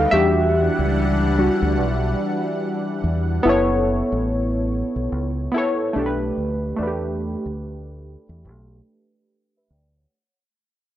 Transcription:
Already playing: G3 A3 B3 D#4 G4 A4 F5
0.11 E2 E3 G3 D4 F#4 G4 E5 F#5
0.79 C#2
1.38 G3 D4 F#4
1.62 D2
1.79 B1
3.04 E2
3.43 F#1 B3 E4 A4
3.49 C#5
4.12 A1
4.96 B1
5.12 C#2
5.52 B3 E4
5.56 A4 C#5
5.93 B1 A3 D4
5.97 G4 A4
6.06 B4
6.38 D2
6.76 E2 A3 D4
6.81 F#4 B4
6.87 G4
7.46 D2
8.29 E2
8.45 B1
9.57 B4 E5
9.70 D2 D5 G5

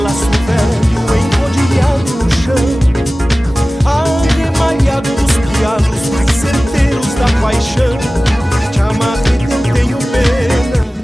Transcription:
Already playing: F3 A#3 C#4 D#4 A#4 F5 C#6
0.08 C#3, snare, closed hi-hat, open hi-hat, shaker
0.21 A#1, cross-stick, snare, closed hi-hat, shaker
0.33 A#3, kick, snare, clap, closed hi-hat, shaker
0.47 F2 G#2, closed hi-hat, shaker
0.58 C#2 A#2 A#3 C#4 F4 G#4, cross-stick, closed hi-hat, open hi-hat, shaker
0.71 A#2, closed hi-hat, shaker
0.83 A#2, kick, closed hi-hat, shaker
0.96 cross-stick, closed hi-hat, shaker
1.07 A#1 F3 A#3 C#4 F4 G#4, closed hi-hat, open hi-hat, shaker
1.21 closed hi-hat, shaker
1.32 A#2 A#3 C#4 F4 G#4, kick, cross-stick, snare, clap, closed hi-hat, shaker
1.46 F2 A#3, closed hi-hat, shaker
1.57 A#2 A#3 C#4 F4 G#4, closed hi-hat, open hi-hat, shaker
1.71 A#2, cross-stick, closed hi-hat, shaker
1.82 A#2 A#4, kick, cross-stick, closed hi-hat, shaker
1.96 A#2, shaker
2.07 C#3, closed hi-hat, open hi-hat, shaker
2.20 A#1, cross-stick, closed hi-hat, shaker
2.32 A#3, kick, snare, clap, closed hi-hat, shaker
2.45 F2 G#2, shaker
2.56 C#2 A#2 A#3 C#4 F4 G#4, cross-stick, snare, closed hi-hat, open hi-hat, shaker
2.70 snare, closed hi-hat, shaker
2.81 A#1 A#2, kick, closed hi-hat, shaker
2.95 A#2 A#3 C#4 F4 G#4, cross-stick, snare, closed hi-hat, shaker
3.01 G#5
3.06 C#3, closed hi-hat, open hi-hat, shaker
3.19 A#1 A#3 C#4 F4 G#4, closed hi-hat, shaker
3.30 A#3, kick, cross-stick, snare, clap, closed hi-hat, shaker
3.44 G#2, snare, closed hi-hat, shaker
3.56 C#2 A#2 A#3 C#4 F4 G#4, closed hi-hat, open hi-hat, shaker
3.69 closed hi-hat, shaker
3.80 A#2, kick, closed hi-hat, shaker
3.93 A#2 D#5, shaker
4.05 C#3, cross-stick, snare, closed hi-hat, open hi-hat, shaker
4.19 A#1, closed hi-hat, shaker
4.30 A#3, kick, snare, clap, closed hi-hat, shaker
4.43 F2 G#2, cross-stick, shaker
4.55 C#2 A#2 A#3 C#4 F4 G#4, closed hi-hat, open hi-hat, shaker
4.68 closed hi-hat, shaker
4.79 A#1 A#2, kick, cross-stick, closed hi-hat, shaker
4.93 A#2, closed hi-hat, shaker
5.04 C#3 A#3 C#4 F4 G#4, closed hi-hat, open hi-hat, shaker
5.17 A#1, cross-stick, closed hi-hat, shaker
5.29 A#3 C#4 F4 G#4, kick, snare, clap, closed hi-hat, shaker
5.43 G#2, closed hi-hat, shaker
5.54 C#2 A#2 A#3 C#4 F4 G#4, cross-stick, closed hi-hat, open hi-hat, shaker
5.67 closed hi-hat, shaker
5.79 A#2, kick, closed hi-hat, shaker
5.92 A#2, cross-stick, shaker
6.03 C#3, closed hi-hat, open hi-hat, shaker
6.16 A#1, closed hi-hat, shaker
6.28 A#3, kick, cross-stick, snare, clap, closed hi-hat, shaker
6.42 F2 G#2, shaker
6.53 C#2 A#2 A#3 C#4 F4 G#4, closed hi-hat, open hi-hat, shaker
6.67 cross-stick, snare, closed hi-hat, shaker
6.78 A#1 A#2, kick, closed hi-hat, shaker
6.91 A#2 A#3 C#4 F4 G#4, snare, closed hi-hat, shaker
7.02 C#3, cross-stick, closed hi-hat, open hi-hat, shaker
7.16 A#1 A#3 C#4 F4 G#4, closed hi-hat, shaker
7.27 A#3, kick, snare, clap, closed hi-hat, shaker
7.41 G#2, cross-stick, snare, closed hi-hat, shaker
7.52 C#2 A#2 A#3 C#4 F4 G#4, closed hi-hat, open hi-hat, shaker
7.65 closed hi-hat, shaker
7.77 A#2, kick, cross-stick, closed hi-hat, shaker
7.91 A#2, shaker
8.01 C#3, snare, closed hi-hat, open hi-hat, shaker
8.15 A#1, cross-stick, closed hi-hat, shaker
8.26 A#3, kick, snare, clap, closed hi-hat, shaker
8.40 F2 G#2, closed hi-hat, shaker
8.51 C#2 A#2 A#3 C#4 F4 G#4, cross-stick, closed hi-hat, open hi-hat, shaker
8.65 closed hi-hat, shaker
8.76 A#2, kick, closed hi-hat, shaker
8.90 A#2, cross-stick, closed hi-hat, shaker
9.01 A#2 A#3 C#4 F4 G#4, closed hi-hat, open hi-hat, shaker
9.15 F1, closed hi-hat, shaker
9.26 A#2 A#3 C#4 F4 G#4, kick, cross-stick, snare, clap, closed hi-hat, shaker
9.39 A#2, closed hi-hat, shaker
9.50 A#3 C#4 F4 G#4, closed hi-hat, open hi-hat, shaker
9.64 A#2, cross-stick, closed hi-hat, shaker
9.76 A#2 D#4, kick, cross-stick, closed hi-hat, shaker
9.89 A#2, shaker
10.00 C#3, closed hi-hat, open hi-hat, shaker
10.14 A#1, cross-stick, closed hi-hat, shaker
10.25 A#3, kick, snare, clap, closed hi-hat, shaker
10.39 F2 G#2, shaker
10.50 C#2 A#2 A#3 C#4 F4 G#4, cross-stick, snare, closed hi-hat, open hi-hat, shaker
10.63 closed hi-hat, shaker
10.75 A#1 A#2, kick, closed hi-hat, shaker

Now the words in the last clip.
laço velho, enrodilhado no chão. Arremalhado dos pialos mais certeiros da paixão. Te amarrete, eu tenho pena